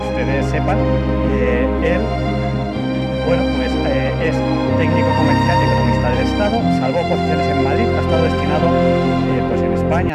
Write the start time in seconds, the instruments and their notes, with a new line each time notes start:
Already playing: felt piano C2 G#3 D#4 G#4, double bass section C2, harp C3 G#3 C4 D#4, cello section C3, viola section G#3 C4, violin section D#4 C5 G#5
0.14 harp D#4
0.30 felt piano G#3 G#4, violin section F5
0.46 harp G#4
0.78 felt piano C2, harp C3, violin section D#5
1.11 harp G#3
1.28 felt piano G#3 G#4
1.44 harp D#4
1.76 harp C4, felt piano D#4 G#4, violin section F5
2.10 harp D#4
2.27 felt piano G#3 G#4
2.42 harp G#4
2.74 double bass section C2, felt piano C2, cello section C3, harp C3, viola section A#3 C4, violin section D#4 C5 G5
3.07 harp C4
3.24 felt piano C4 A#4
3.39 harp D#4
3.71 harp G3, felt piano D#4 A#4
4.04 harp D#4
4.20 felt piano C4 A#4, violin section G#5
4.37 harp A#4
4.68 felt piano G2, harp G3, violin section A#5
5.02 harp C4
5.17 felt piano C4 A#4
5.34 harp D#4
5.65 harp G3, felt piano D#4 A#4
5.98 harp D#4
6.14 felt piano C4 A#4, violin section G5
6.30 harp A#4
6.61 double bass section F1, cello section F2, felt piano F2, harp F3, viola section G3 C4, violin section F4 C5 F5
6.94 harp F4
7.10 felt piano C4 G4
7.26 harp G4
7.60 harp C4, felt piano F4 G4
7.92 harp G4
8.10 felt piano C4 G4, violin section G5
8.25 harp C5
8.57 felt piano C3, harp C4, violin section F5
8.90 harp F4
9.05 felt piano C4 G4
9.22 harp G4
9.54 harp C4, felt piano F4 G4
9.86 harp G4
10.02 felt piano C4 G4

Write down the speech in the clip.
ustedes sepan, eh, él, bueno, pues eh, es técnico comercial y economista del Estado, salvó posiciones en Madrid, ha estado destinado pues en España,